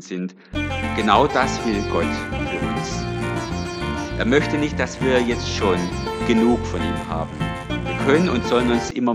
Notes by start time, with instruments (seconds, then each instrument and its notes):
0.53 fingered electric bass F1, sitar D4, long guiro
0.70 sitar C4
0.83 clean electric guitar C4 F4 A4, high conga, short guiro
0.97 sitar F4, short guiro
1.12 fingered electric bass C2, sitar A4, long guiro
1.29 sitar G4
1.42 fingered electric bass A1, clean electric guitar C4 F4 A4, high conga, short guiro
1.58 sitar F4, short guiro
1.72 fingered electric bass F1, sitar F4, long guiro
2.02 clean electric guitar C4 F4 A4, sitar D4, high conga, short guiro
2.17 short guiro
2.32 fingered electric bass C2, sitar C4, long guiro
2.39 sitar D4
2.46 sitar C4
2.62 fingered electric bass A1, clean electric guitar C4 F4 G4, high conga, low conga, short guiro
2.76 sitar G4, low conga, short guiro
2.91 fingered electric bass A#1, sitar F4, long guiro
3.21 clean electric guitar D4 F4 A#4, high conga, short guiro
3.36 sitar E4, short guiro
3.51 fingered electric bass F2, sitar F4, long guiro
3.65 sitar F4
3.81 fingered electric bass D2, clean electric guitar D4 F4 A#4, high conga, short guiro
3.96 sitar D4, short guiro
4.11 fingered electric bass A#1, long guiro
4.40 clean electric guitar D4 F4 A#4, high conga, short guiro
4.57 short guiro
4.71 fingered electric bass F2, long guiro
5.01 fingered electric bass D2, clean electric guitar D4 F4 A#4, high conga, low conga, short guiro
5.15 sitar G4, short guiro
5.31 fingered electric bass F1, sitar F4, long guiro
5.60 clean electric guitar C4 F4 A4, high conga, short guiro
5.76 sitar E4, short guiro
5.91 fingered electric bass C2, sitar F4, long guiro
6.06 sitar A4, high conga
6.20 fingered electric bass A1, clean electric guitar C4 F4 A4, high conga, short guiro
6.37 sitar A4, short guiro
6.51 fingered electric bass F1, long guiro
6.79 clean electric guitar C4 F4 A4, high conga, short guiro
6.96 short guiro
7.10 fingered electric bass C2, long guiro
7.40 fingered electric bass A1, clean electric guitar C4 F4 A4, high conga, low conga, short guiro
7.55 short guiro
7.70 fingered electric bass A#1, sitar D4, long guiro
7.85 sitar C4
7.99 clean electric guitar D4 F4 A#4, high conga, short guiro
8.14 sitar F4, short guiro
8.30 fingered electric bass F2, long guiro
8.44 sitar A4, high conga
8.59 fingered electric bass D2, clean electric guitar D4 F4 A#4, high conga, short guiro
8.74 sitar G4, short guiro